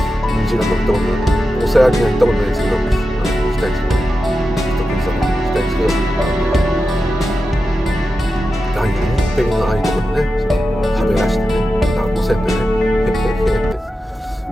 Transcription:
Already playing: D1 D3 A3 C#4 D4 F#4 A4 A5
0.23 B5
0.28 F#4, tambourine
0.59 A3 C#4 E4 F#4, snare, tambourine
0.63 A4
0.94 D4, floor tom, tambourine
1.22 D3 A3 A5
1.27 D1 C#4 D4 F#4 A4, kick, floor tom, tambourine
1.60 tambourine
1.76 floor tom
1.89 D1 A3 F#5, snare
1.93 C#4 F#4 A4, tambourine
2.26 D4, floor tom
2.56 D1 A3 C#4 D4 E5, floor tom, tambourine
2.61 F#4 A4
2.92 F#4, kick, tambourine
3.24 A3 C#4 E4 F#4 A4, snare, tambourine
3.58 D4, floor tom, tambourine
3.89 E1 E3 G3 D4 E4 F#4 B5, kick, floor tom, tambourine
4.10 D6
4.23 E5, tambourine
4.40 floor tom
4.55 E1 G3 C#4 D4 E4, snare, tambourine
4.60 F#4
4.89 D4, floor tom
5.22 E1 G3 D4 E4 F#5, kick, floor tom, tambourine
5.26 F#4
5.55 F#4, tambourine
5.88 G3 D4 E4 E6, snare, tambourine
5.93 F#4
6.19 D4 D5, floor tom, tambourine
6.52 E1 E3 G3 D4 E4 D5, kick, floor tom, tambourine
6.56 F#4
6.88 D6, tambourine
7.05 floor tom
7.10 F#6
7.18 E1 C#3 G3 E4, snare, tambourine
7.23 F#4
7.53 D4, kick, floor tom
7.85 E1 G3 D4 E4, floor tom, tambourine
7.89 F#4
8.19 F#4, kick, tambourine
8.36 floor tom
8.50 G3 D4 E4, snare
8.54 F#4
8.85 D4, mid tom
9.02 floor tom
9.18 D1 F#3 A3 D4 A4, kick, floor tom, crash, tambourine
9.51 E5 B5, tambourine
9.68 floor tom
9.83 D1 F#4 F#5, snare, tambourine
10.17 D4
10.50 D1 C#3 D5, kick, floor tom, tambourine
10.82 D4 C#5, tambourine
11.00 C#5, floor tom
11.16 D4 E5, snare, tambourine
11.49 E4, floor tom, tambourine
11.82 D1 D4 D5, kick, floor tom, tambourine
12.16 tambourine
12.32 floor tom
12.48 D1 F#4, snare, tambourine
12.81 D4
13.14 D1 C#4, floor tom, tambourine
13.47 D4, kick, tambourine
13.64 floor tom

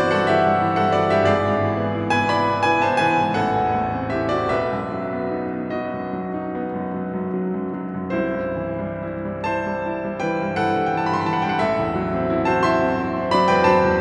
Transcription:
Already playing: G1 G2 E3 B3 C4 E4 F#4 A4 B4 C5 D5
0.11 G2 A4 F#5
0.27 E3 G4 E5
0.46 G2
0.62 E3
0.76 G2 A4 F#5
0.92 E3 F#4 D5
1.10 G2 G4 E5
1.23 G#1 G#4 D5
1.44 G#2
1.61 E3
1.77 B3
1.95 E4
2.10 B3 B4 G#5
2.29 E4 D5 B5
2.49 B3
2.63 E4 B4 G#5
2.82 B3 C5 A5
2.97 E3 B4 G#5
3.19 G#2
3.34 A1 A4 F#5
3.55 E2
3.75 A3
3.94 C4
4.10 E4 G4 E5
4.29 C4 F#4 D5
4.49 B1 B4 E5
4.72 F#2
4.92 F#3
5.13 B3
5.31 D#4
5.53 B3
5.70 F#3 F#4 D#5
5.94 F#2
6.13 F#3
6.34 D#4
6.55 B3
6.74 F#2
6.94 F#3
7.13 F#2
7.34 F#3
7.54 F#2
7.73 F#3
7.94 F#2
8.10 C2 E4 C5
8.33 G2
8.56 E3
8.79 G3
9.03 E4
9.25 G3
9.44 E4 C5 A5
9.67 G3
9.86 E4
10.04 G3
10.20 E3 B4 G5
10.41 G2
10.56 E3 A4 F#5
10.75 G2
10.86 G5
10.93 E3
10.97 A5
11.06 G2 B5
11.13 C6
11.21 B5
11.25 E3 A5
11.33 F#5
11.42 G2 G5
11.49 F#5
11.59 A1 A4 E5
11.79 E2
11.95 F#3
12.14 C4
12.30 E4
12.45 F#4 C5 A5
12.63 E4 E5 C6
12.82 C4
13.00 E4
13.16 C4
13.31 F#3 D5 B5
13.48 E2 B4 G5
13.64 F#3 C5 A5
13.84 E2

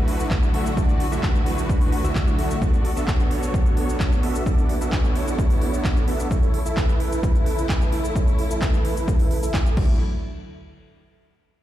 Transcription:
Already playing: D2 D3 F#3 A3 D4 E4 F#4 B4
0.08 open hi-hat
0.20 shaker
0.31 kick, clap, shaker
0.43 shaker
0.54 D2 A3 D4 E4 F#4 E5, open hi-hat
0.66 shaker
0.77 D2 A3 D4 E4 F#4 D5, kick, shaker
0.89 shaker
1.00 open hi-hat
1.12 D2 A3 D4 E4 F#4 E5, shaker
1.23 D2 A3 D4 E4 F#4 B4, kick, clap, shaker
1.35 shaker
1.46 open hi-hat
1.58 shaker
1.69 kick, shaker
1.81 open hi-hat, shaker
1.92 open hi-hat
2.04 D2 A3 D4 E4 F#4 E5, shaker
2.15 kick, clap, shaker
2.27 D2 A3 D4 E4 F#4 E5, shaker
2.39 D2 A3 D4 E4 F#4 E5, open hi-hat
2.51 shaker
2.62 B3 D4 A4 D5, kick, shaker
2.74 shaker
2.85 open hi-hat
2.96 B3 D4 F#4 A4 E5, shaker
3.08 B3 F#4 A4, kick, clap, shaker
3.20 shaker
3.31 open hi-hat
3.43 shaker
3.54 kick, shaker
3.66 shaker
3.77 open hi-hat
3.89 shaker
4.00 kick, clap, shaker
4.12 shaker
4.23 B3 D4 F#4 A4 E5, open hi-hat
4.35 shaker
4.46 B3 D4 E4 A4 D5, kick, shaker
4.58 shaker
4.69 open hi-hat
4.81 B3 D4 F#4 A4 E5, shaker
4.92 B3 F#4 A4, kick, clap, shaker
5.05 shaker
5.15 open hi-hat
5.28 shaker
5.39 kick, shaker
5.50 open hi-hat, shaker
5.62 open hi-hat
5.74 shaker
5.85 kick, clap, shaker
5.97 shaker
6.08 B3 D4 F#4 A4 E5, open hi-hat
6.20 shaker
6.31 C#3 E3 A3 E4, kick, shaker
6.43 shaker
6.54 open hi-hat
6.66 E4 A4 E5, shaker
6.77 E4 B4, kick, clap, shaker
6.89 shaker
7.00 open hi-hat
7.12 shaker
7.23 kick, shaker
7.35 shaker
7.46 open hi-hat
7.58 shaker
7.69 kick, clap, shaker
7.81 shaker
7.92 E4 A4 E5, open hi-hat
8.05 shaker
8.16 E4 A4 C#5, kick, shaker
8.28 shaker
8.39 open hi-hat
8.50 E4 A4 E5, shaker
8.62 E4 A4 B4, kick, clap, shaker
8.74 shaker
8.85 open hi-hat
8.97 shaker
9.08 kick, shaker
9.19 open hi-hat, shaker
9.31 open hi-hat
9.43 E4 A4 E5, shaker
9.54 kick, clap, shaker
9.66 E4 A4 E5, shaker
9.77 D2 D3 F#3 A3 D4 E4 F#4 D5, kick, crash

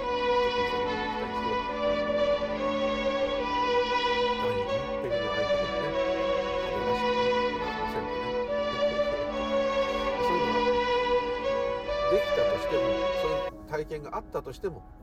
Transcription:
Already playing: B4
0.03 A3 D4 F#4 B4
0.87 A4
1.30 B4
1.72 G4 D5
2.57 C#5
3.41 B4
4.68 C#5
5.10 G3 E4 F#4 B4 D5
5.94 C#5
6.79 A3 D4 B4
7.63 A4
8.06 B4
8.48 A3 D4 G4 B4 D5
9.33 C#5
10.17 B4
11.44 C#5
11.86 G3 E4 F#4 D5
12.70 C#5

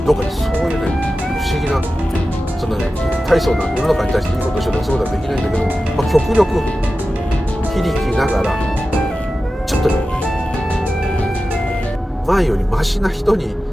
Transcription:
Already playing: C2
0.05 G3 G4 G5, high conga, maracas
0.22 D5, high bongo, high conga, high timbale, short guiro, claves, maracas
0.37 C2 A3 A4 E5 A5, short guiro, maracas
0.54 high bongo, high conga, high timbale, long guiro, maracas
0.70 E3 E4 E5, high conga, high timbale, claves, maracas
0.86 C2 G5, high bongo, low bongo, high conga, low timbale, short guiro, maracas
1.02 G3 G4 G5, high conga, high timbale, short guiro, maracas
1.18 G5, high bongo, high conga, high timbale, long guiro, claves, maracas
1.35 A#3 A#4 A#5, high bongo, high conga, maracas
1.50 high bongo, high conga, high timbale, short guiro, maracas
1.67 E2 E4 E5 E6, high bongo, high conga, low conga, high timbale, short guiro, claves, maracas
1.83 A#3 A#4 A#5, high bongo, high conga, long guiro, maracas
1.99 E2 G3 G4 G5, high conga, high timbale, maracas
2.15 F2, high bongo, low bongo, high conga, high timbale, low timbale, short guiro, claves, maracas
2.31 C4 C5 C6, high bongo, high conga, short guiro, maracas
2.47 F3 F4 F5, high bongo, high conga, long guiro, maracas
2.64 A3 A4 A5, high conga, maracas
2.79 D5, high bongo, high conga, high timbale, short guiro, claves, maracas
2.95 C2 C4 C5 E5 C6, short guiro, maracas
3.12 high bongo, high conga, high timbale, long guiro, maracas
3.28 F3 F4 E5 F5, high conga, high timbale, claves, maracas
3.44 C2 F5, high bongo, low bongo, high conga, short guiro, maracas
3.60 G3 G4 G5, high timbale, short guiro, maracas
3.76 D#5, high bongo, high conga, high timbale, long guiro, claves, maracas
3.93 A#3 A#4 A#5, high bongo, high conga, maracas
4.09 high bongo, high conga, high timbale, short guiro, maracas
4.25 F2 D#4 D#5 D#6, high bongo, high conga, low conga, high timbale, short guiro, claves, maracas
4.41 C4 C5 C6, high bongo, high conga, low conga, long guiro, maracas
4.57 B1 A3 A4 A5, high bongo, high conga, high timbale, maracas
4.73 A#1, low bongo, high conga, high timbale, low timbale, short guiro, claves, maracas
4.89 A3 A4 A5, low bongo, high conga, short guiro, maracas
5.05 D3 D4 D5, high bongo, high conga, long guiro, maracas
5.22 F3 F4 F5, high conga, maracas
5.38 E5, high bongo, high conga, high timbale, short guiro, claves, maracas
5.53 F2 A3 A4 F5 A5, short guiro, maracas
5.70 high bongo, high conga, high timbale, long guiro, maracas
5.86 D3 D4 D5 F5, high conga, high timbale, claves, maracas
6.02 D2 A5, high bongo, low bongo, high conga, low timbale, short guiro, maracas
6.18 F3 F4 F5, high conga, high timbale, short guiro, maracas
6.35 A5, high bongo, high conga, high timbale, long guiro, claves, maracas
6.50 A3 A4 A5, high bongo, high conga, maracas
6.67 high bongo, high conga, high timbale, short guiro, maracas
6.82 G1 D4 D5 D6, high bongo, high conga, low conga, high timbale, short guiro, claves, maracas
6.99 G3 G4 G5, high bongo, high conga, low conga, long guiro, maracas
7.15 F3 F4 F5, high conga, high timbale, maracas
7.31 C2, high bongo, low bongo, high conga, high timbale, low timbale, short guiro, claves, maracas
7.47 A3 A4 A5, high bongo, high conga, short guiro, maracas
7.63 E3 E4 E5, high bongo, high conga, long guiro, maracas
7.79 G3 G4 G5, high conga, maracas
7.96 G5, high bongo, high conga, high timbale, short guiro, claves, maracas
8.12 C2 A3 A4 G5 A5, short guiro, maracas
8.28 high bongo, high conga, high timbale, long guiro, maracas
8.44 E3 E4 E5 A5, high conga, high timbale, claves, maracas
8.60 C2, high bongo, low bongo, high conga, short guiro, maracas
8.76 G3 G4 G5 A5, high conga, high timbale, short guiro, maracas
8.92 C2 G4 A4 C5 G5, low bongo, low conga, high timbale, long guiro, claves, maracas
9.11 E5
9.43 C5
9.73 C2 G4 A4 C5, low bongo, low conga, high timbale, long guiro, claves, maracas
9.89 C2 G4 A4 C5, low bongo, low conga, high timbale, long guiro, claves, maracas
10.07 C6
10.22 E3 E4 E5 A5, cowbell, high conga, low agogo, long guiro, maracas
10.38 high conga, maracas
10.54 G3 G4 A4 A5, cowbell, high conga, low agogo, short guiro, claves, maracas
10.70 E2 G3 G4 A4, cowbell, low agogo, short guiro, maracas
10.86 G5, cowbell, high conga, long guiro, maracas
11.02 G3 G4 A4, high conga, low agogo, claves, maracas
11.18 G2 G5, cowbell, high conga, low timbale, low agogo, short guiro, maracas
11.34 F3 F4 F5, high conga, short guiro, maracas
11.51 F5, cowbell, high conga, low agogo, long guiro, claves, maracas
11.67 A#3 A#4 D5, high conga, maracas
11.83 D5, cowbell, high conga, low agogo, short guiro, maracas

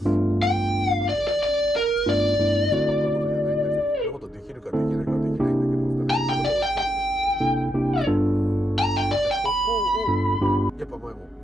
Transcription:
0.05 G2 A3 B3 D4 F4
0.43 G5
0.91 F5
1.09 D5
1.28 D5
1.43 D5
1.76 A#4
2.06 G2 A3 B3 D4 F4 D5
2.39 G2 A3 B3 D4 E4
2.72 D3 A3 C4 E4 F#4
4.73 D3 A3 C4 E4 A4
5.07 D3 A3 C4 E4 A4
5.40 C3 A#3 D4 E4 G4
6.10 A#5
6.29 G5
6.45 D5
6.62 G5
6.78 G5
7.40 C3 A#3 D4 E4 A4
7.74 C3 A#3 D4 E4 G4
8.07 G2 B3 D4 F4 A4
8.79 A#5
8.97 G5
9.12 D5
9.31 G5
9.45 B5
10.08 G2 B3 D4 F4 A4
10.41 G2 B3 D4 F4 G4

